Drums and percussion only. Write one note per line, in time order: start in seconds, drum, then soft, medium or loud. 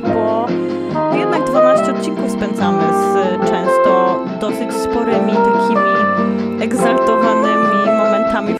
0.05 kick medium
0.05 cross-stick medium
0.05 snare soft
0.27 snare soft
0.47 cross-stick medium
0.47 snare soft
0.68 kick soft
0.68 snare soft
0.89 kick medium
0.89 snare soft
1.10 snare soft
1.31 cross-stick medium
1.31 snare soft
1.52 kick soft
1.52 snare soft
1.73 kick medium
1.73 snare soft
1.95 cross-stick medium
1.95 snare soft
2.16 snare soft
2.37 kick soft
2.37 snare soft
2.58 kick medium
2.58 cross-stick medium
2.58 snare soft
2.79 snare soft
3.00 snare soft
3.21 kick soft
3.21 snare soft
3.42 kick medium
3.42 cross-stick medium
3.42 snare soft
3.63 snare soft
3.84 cross-stick medium
3.84 snare soft
4.05 kick soft
4.05 snare soft
4.26 kick medium
4.26 snare soft
4.48 snare soft
4.69 cross-stick medium
4.69 snare soft
4.90 kick soft
4.90 snare soft
5.11 kick medium
5.11 snare soft
5.32 cross-stick medium
5.32 snare soft
5.53 snare soft
5.74 kick soft
5.74 snare soft
5.94 kick medium
5.94 cross-stick medium
5.94 snare soft
6.16 snare soft
6.37 snare soft
6.57 kick soft
6.57 snare soft
6.79 kick medium
6.79 cross-stick medium
6.79 snare soft
7.00 snare soft
7.21 cross-stick medium
7.21 snare soft
7.42 kick soft
7.42 snare soft
7.62 kick medium
7.62 snare soft
7.84 snare soft
8.04 cross-stick medium
8.04 snare soft
8.25 kick soft
8.25 snare soft
8.46 kick medium
8.46 snare soft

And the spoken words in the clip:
bo no jednak 12 odcinków spędzamy z często dosyć sporymi takimi egzaltowanymi momentami, w